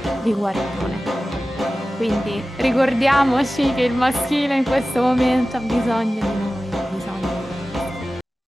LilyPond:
<<
  \new Staff \with { instrumentName = "Lead electric guitar" } { \time 4/4 \key c \lydian \tempo 4 = 117 r1 | r8 <f' d''>8 <f' d''>8 <f' d''>8 <d'' f''>8 <d'' f''>8 <d'' f''>8 <b' g''>8 | <b' g''>8 <b' g''>8 g''2. | r2. g''16 f''16 d''16 bes'16 | }
  \new Staff \with { instrumentName = "Overdriven electric guitar" } { \clef bass \time 4/4 \key c \lydian r4 <c c'>8 <g g'>4 <c c'>8 <g g'>4 | <g, g>8 g,8 r8 <bes, bes>4 <g, g>8 g,8 <f, f>8 | r4 <g, g>4 <f, f>8 g,8 <g, g>8 r8 | <g, g>8 g,8 r8 <bes, bes>4 <g, g>8 g,8 <f, f>8 | }
  \new Staff \with { instrumentName = "Fingered electric bass" } { \clef bass \time 4/4 \key c \lydian r4 c,8 g,4 c,8 g,4 | g,,8 g,,8 r8 bes,,4 g,,8 g,,8 f,,8 | r4 g,,4 f,,8 g,,8 g,,8 r8 | g,,8 g,,8 r8 bes,,4 g,,8 r8 f,,8 | }
  \new DrumStaff \with { instrumentName = "Drums" } \drummode { \time 4/4 <hho bd sn>4 <hho sn>8 bd8 <hho sn>8 bd8 <hho sn>4 | <hho bd sn>4 <hho bd sn>4 <hho bd sn>4 <hho bd sn>4 | <hho bd sn>4 <hho bd sn>4 <hho bd sn>4 <hho bd sn>4 | <hho bd sn>4 <hho bd sn>4 <hho bd sn>4 <hho bd sn>4 | }
>>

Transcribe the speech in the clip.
di guarigione. Quindi ricordiamoci che il maschile in questo momento ha bisogno di noi, ha bisogno di noi il maschile.